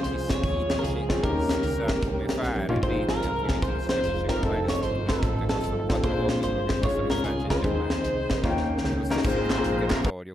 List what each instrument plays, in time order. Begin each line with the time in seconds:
Already playing: grand piano C#3, tonewheel organ F3 G#3 F4 G#4
0.03 fretless electric bass C2, horn section F4 G#4 C5, clean electric guitar C5, closed hi-hat
0.29 clean electric guitar C#5, kick, snare, closed hi-hat
0.43 fretless electric bass D#2, horn section F4 G#4 C#5, kick, closed hi-hat
0.70 snare, closed hi-hat
0.79 clean electric guitar A#4
0.83 fretless electric bass C#2, horn section C4 F4 G#4, clean electric guitar G#4, closed hi-hat
1.09 grand piano C4 C#4 F4 G#4, kick, snare, closed hi-hat
1.22 fretless electric bass D#2, tonewheel organ D#3 G3 A#3 C#4 G4, grand piano D#3 A#3 C#4 D#4 G4, horn section C#4 G4 A#4, clean electric guitar A#4, kick, closed hi-hat
1.49 snare, closed hi-hat
1.63 fretless electric bass C#2, closed hi-hat
1.88 kick, snare, closed hi-hat
2.02 fretless electric bass C2, kick, closed hi-hat
2.29 snare, closed hi-hat
2.43 fretless electric bass A#1, snare
2.56 high tom
2.69 grand piano A#3 C#4 D#4 F4, mid tom
2.76 floor tom
2.82 fretless electric bass G#1, grand piano G#2 C4 F4 G#4, tonewheel organ F3 G#3 C4 F4, horn section D#4 F4 C5, clean electric guitar C5, kick, closed hi-hat
3.09 horn section D#4 F4 A#4, clean electric guitar A#4, snare, closed hi-hat
3.23 fretless electric bass C2, closed hi-hat
3.48 fretless electric bass C#2, clean electric guitar G#4, kick, snare, closed hi-hat
3.62 fretless electric bass C2, horn section D#4 F4 C5, clean electric guitar C5, kick, closed hi-hat
3.89 horn section D#4 F4 C5, clean electric guitar C5, snare, closed hi-hat
4.03 fretless electric bass F1, closed hi-hat
4.28 fretless electric bass G1, grand piano C4 D#4 F4 A#4, clean electric guitar A#4, horn section A#4, kick, snare, closed hi-hat
4.43 fretless electric bass F1, tonewheel organ D#3 A3, grand piano C4 D#4 F4 A4, horn section C4 D#4 A4, clean electric guitar A4, kick, closed hi-hat
4.68 clean electric guitar C#5, horn section C#5, snare, closed hi-hat
4.83 fretless electric bass G1, clean electric guitar C5, horn section C5, closed hi-hat
5.09 horn section C4 D#4 A4, clean electric guitar A4, kick, snare, closed hi-hat
5.22 fretless electric bass A1, kick, closed hi-hat
5.49 horn section C4 D#4 A4, clean electric guitar A4, snare, closed hi-hat
5.63 fretless electric bass G1, closed hi-hat
5.89 fretless electric bass A1, grand piano C4 D#4 F4 A4, kick, snare, closed hi-hat
6.03 grand piano A#2 A#3 D4 F4 G#4, tonewheel organ D3 G#3 A#3, horn section F4 G#4 C5, clean electric guitar C5, kick, closed hi-hat
6.29 clean electric guitar C5, horn section C5, snare, closed hi-hat
6.43 fretless electric bass G1, horn section F4 G#4 C5, clean electric guitar C5, closed hi-hat
6.69 kick, snare, closed hi-hat
6.83 fretless electric bass G#1, grand piano G#2 G#3 C#4 F4 G#4, tonewheel organ C#4, horn section F4 G#4 C#5, clean electric guitar C#5, kick, closed hi-hat
7.10 fretless electric bass C2, clean electric guitar A#4, snare, closed hi-hat
7.24 fretless electric bass C2, horn section C#4 F4 G#4, clean electric guitar G#4, closed hi-hat
7.50 fretless electric bass C#2, grand piano G#3 C#4 F4 A#4, clean electric guitar C5, kick, snare, closed hi-hat
7.64 fretless electric bass D#2, grand piano D#3 G#3 C4 D#4 G#4, tonewheel organ G#3 C4 D#4, horn section D#4 G#4 C5, kick, closed hi-hat
7.90 snare, closed hi-hat
8.04 fretless electric bass C2, closed hi-hat
8.30 kick, snare, closed hi-hat
8.38 clean electric guitar A#4
8.44 fretless electric bass D#2, tonewheel organ D#3 A#3 C#4 G5, grand piano D#3 A#3 C#4 D#4 F4, kick, snare
8.50 grand piano G5
8.57 snare
8.78 snare
8.84 fretless electric bass C#2, snare
9.10 grand piano A#3 C#4 D#4 A#4, snare
9.17 snare
9.24 fretless electric bass G#1, grand piano G#2 A#3 C4 F4 G#4, horn section D#4 F4 C5, tonewheel organ G#4 C5 F5 A#5, kick, crash
9.50 snare, clap, closed hi-hat
9.57 grand piano A#3 C4 F4 G#4
9.64 fretless electric bass A#1, closed hi-hat
9.90 horn section A#4, kick, snare, clap, closed hi-hat
10.04 fretless electric bass G#1, grand piano G#2 B3 D#4 F#4 G#4, horn section D#4 F#4 A#4, tonewheel organ G#4 D#5 F#5 C6, kick, closed hi-hat